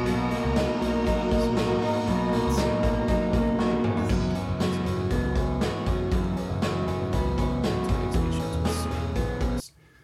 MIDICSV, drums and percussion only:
0, 0, Header, 1, 2, 480
1, 0, Start_track
1, 0, Tempo, 505476
1, 55, Time_signature, 4, 2, 24, 8
1, 9117, End_track
2, 0, Start_track
2, 0, Title_t, "Drums"
2, 57, Note_on_c, 9, 42, 93
2, 152, Note_off_c, 9, 42, 0
2, 294, Note_on_c, 9, 42, 70
2, 389, Note_off_c, 9, 42, 0
2, 533, Note_on_c, 9, 38, 108
2, 533, Note_on_c, 9, 42, 102
2, 628, Note_off_c, 9, 38, 0
2, 628, Note_off_c, 9, 42, 0
2, 779, Note_on_c, 9, 42, 87
2, 874, Note_off_c, 9, 42, 0
2, 1009, Note_on_c, 9, 38, 35
2, 1011, Note_on_c, 9, 42, 80
2, 1013, Note_on_c, 9, 36, 83
2, 1104, Note_off_c, 9, 38, 0
2, 1106, Note_off_c, 9, 42, 0
2, 1108, Note_off_c, 9, 36, 0
2, 1248, Note_on_c, 9, 36, 102
2, 1254, Note_on_c, 9, 42, 82
2, 1343, Note_off_c, 9, 36, 0
2, 1349, Note_off_c, 9, 42, 0
2, 1489, Note_on_c, 9, 38, 127
2, 1493, Note_on_c, 9, 42, 92
2, 1584, Note_off_c, 9, 38, 0
2, 1588, Note_off_c, 9, 42, 0
2, 1728, Note_on_c, 9, 46, 86
2, 1823, Note_off_c, 9, 46, 0
2, 1969, Note_on_c, 9, 42, 93
2, 2064, Note_off_c, 9, 42, 0
2, 2210, Note_on_c, 9, 42, 72
2, 2305, Note_off_c, 9, 42, 0
2, 2446, Note_on_c, 9, 38, 111
2, 2446, Note_on_c, 9, 42, 94
2, 2541, Note_off_c, 9, 38, 0
2, 2541, Note_off_c, 9, 42, 0
2, 2689, Note_on_c, 9, 36, 91
2, 2691, Note_on_c, 9, 42, 82
2, 2784, Note_off_c, 9, 36, 0
2, 2786, Note_off_c, 9, 42, 0
2, 2923, Note_on_c, 9, 38, 34
2, 2925, Note_on_c, 9, 42, 80
2, 2929, Note_on_c, 9, 36, 85
2, 3018, Note_off_c, 9, 38, 0
2, 3020, Note_off_c, 9, 42, 0
2, 3024, Note_off_c, 9, 36, 0
2, 3165, Note_on_c, 9, 36, 96
2, 3171, Note_on_c, 9, 42, 78
2, 3260, Note_off_c, 9, 36, 0
2, 3265, Note_off_c, 9, 42, 0
2, 3407, Note_on_c, 9, 38, 60
2, 3502, Note_off_c, 9, 38, 0
2, 3528, Note_on_c, 9, 48, 67
2, 3623, Note_off_c, 9, 48, 0
2, 3647, Note_on_c, 9, 45, 93
2, 3742, Note_off_c, 9, 45, 0
2, 3770, Note_on_c, 9, 43, 92
2, 3865, Note_off_c, 9, 43, 0
2, 3888, Note_on_c, 9, 36, 104
2, 3891, Note_on_c, 9, 49, 87
2, 3983, Note_off_c, 9, 36, 0
2, 3986, Note_off_c, 9, 49, 0
2, 4130, Note_on_c, 9, 42, 65
2, 4225, Note_off_c, 9, 42, 0
2, 4370, Note_on_c, 9, 38, 98
2, 4370, Note_on_c, 9, 42, 90
2, 4465, Note_off_c, 9, 38, 0
2, 4465, Note_off_c, 9, 42, 0
2, 4617, Note_on_c, 9, 42, 78
2, 4712, Note_off_c, 9, 42, 0
2, 4849, Note_on_c, 9, 36, 77
2, 4849, Note_on_c, 9, 42, 77
2, 4944, Note_off_c, 9, 36, 0
2, 4944, Note_off_c, 9, 42, 0
2, 5085, Note_on_c, 9, 36, 96
2, 5093, Note_on_c, 9, 42, 74
2, 5180, Note_off_c, 9, 36, 0
2, 5188, Note_off_c, 9, 42, 0
2, 5329, Note_on_c, 9, 38, 111
2, 5333, Note_on_c, 9, 42, 88
2, 5424, Note_off_c, 9, 38, 0
2, 5428, Note_off_c, 9, 42, 0
2, 5569, Note_on_c, 9, 36, 89
2, 5569, Note_on_c, 9, 42, 76
2, 5664, Note_off_c, 9, 36, 0
2, 5664, Note_off_c, 9, 42, 0
2, 5808, Note_on_c, 9, 36, 112
2, 5810, Note_on_c, 9, 42, 83
2, 5903, Note_off_c, 9, 36, 0
2, 5905, Note_off_c, 9, 42, 0
2, 6047, Note_on_c, 9, 42, 68
2, 6142, Note_off_c, 9, 42, 0
2, 6287, Note_on_c, 9, 38, 108
2, 6287, Note_on_c, 9, 42, 93
2, 6382, Note_off_c, 9, 38, 0
2, 6382, Note_off_c, 9, 42, 0
2, 6531, Note_on_c, 9, 42, 75
2, 6626, Note_off_c, 9, 42, 0
2, 6768, Note_on_c, 9, 42, 79
2, 6770, Note_on_c, 9, 36, 81
2, 6863, Note_off_c, 9, 42, 0
2, 6865, Note_off_c, 9, 36, 0
2, 7007, Note_on_c, 9, 36, 94
2, 7012, Note_on_c, 9, 42, 79
2, 7102, Note_off_c, 9, 36, 0
2, 7107, Note_off_c, 9, 42, 0
2, 7252, Note_on_c, 9, 38, 114
2, 7256, Note_on_c, 9, 42, 82
2, 7347, Note_off_c, 9, 38, 0
2, 7351, Note_off_c, 9, 42, 0
2, 7488, Note_on_c, 9, 42, 75
2, 7492, Note_on_c, 9, 36, 92
2, 7583, Note_off_c, 9, 42, 0
2, 7587, Note_off_c, 9, 36, 0
2, 7731, Note_on_c, 9, 42, 85
2, 7732, Note_on_c, 9, 36, 107
2, 7826, Note_off_c, 9, 42, 0
2, 7827, Note_off_c, 9, 36, 0
2, 7972, Note_on_c, 9, 42, 69
2, 8067, Note_off_c, 9, 42, 0
2, 8215, Note_on_c, 9, 38, 105
2, 8215, Note_on_c, 9, 42, 93
2, 8310, Note_off_c, 9, 38, 0
2, 8310, Note_off_c, 9, 42, 0
2, 8461, Note_on_c, 9, 42, 76
2, 8556, Note_off_c, 9, 42, 0
2, 8693, Note_on_c, 9, 42, 78
2, 8696, Note_on_c, 9, 36, 79
2, 8788, Note_off_c, 9, 42, 0
2, 8791, Note_off_c, 9, 36, 0
2, 8933, Note_on_c, 9, 36, 98
2, 8935, Note_on_c, 9, 42, 72
2, 9028, Note_off_c, 9, 36, 0
2, 9030, Note_off_c, 9, 42, 0
2, 9117, End_track
0, 0, End_of_file